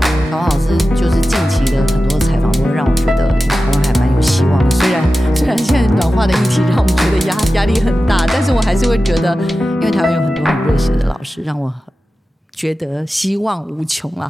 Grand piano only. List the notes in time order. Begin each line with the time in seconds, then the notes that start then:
Already playing: B2 D#3 F#3 B3 D#4
0.04 D#3
0.47 E3
0.69 G3
0.91 B3
1.12 E4
1.34 E5
1.78 G3
2.21 E3
2.43 G3
2.65 B3
2.86 E4
3.08 E5
3.51 G3
3.95 B2
4.17 D#3
4.38 F#3
4.60 B3
4.82 D#4
5.26 D#3
5.69 B2
5.91 D#3
6.12 F#3
6.34 B3
6.56 D#4
6.99 D#3
7.43 E3
7.64 G3
7.86 B3
8.08 E4
8.30 E5
8.73 G3
9.17 E3
9.39 G3
9.60 B3
9.82 E4
10.04 E5
10.47 G3
10.69 E3 G3 B3 E4